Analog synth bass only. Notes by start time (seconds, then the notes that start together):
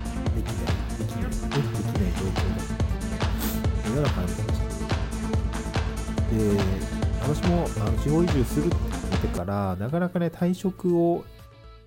0.05 A#1
0.16 A#1
0.37 A#1
0.47 A#2
0.58 A#1
0.79 A#1
0.90 A#1
1.00 A#2
1.21 A#1
1.32 F1
1.43 A#1
1.64 A#2
1.74 A#2
1.85 A#2
2.06 A1
2.16 A1
2.27 A1
2.48 A1
2.59 A1
2.69 A1
2.90 A1
3.01 A1
3.12 A1
3.33 A1
3.43 A1
3.54 A1
3.75 A1
3.86 A2
3.96 A1
4.17 A1
4.28 A1
4.38 A2
4.59 A1
4.70 A1
4.81 A1
5.02 A1
5.12 A1
5.23 A1
5.44 A1
5.55 A1
5.65 A1
5.86 A1
5.97 A1
6.07 A1
6.28 A1
6.39 A1
6.50 A1
6.71 A1
6.81 A1
6.92 A1
7.13 A1
7.24 A2
7.34 A1
7.55 A1
7.66 A1
7.76 A2
7.97 A1
8.08 A1
8.19 A1
8.40 A1
8.50 A1
8.61 A1
8.82 A#1
8.93 A#1
9.03 A#1
9.24 A#1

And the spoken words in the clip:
できない、できないですね。できない状況だったというような感じでした。で、私もあの地方移住するって決めてから、なかなかね、退職を、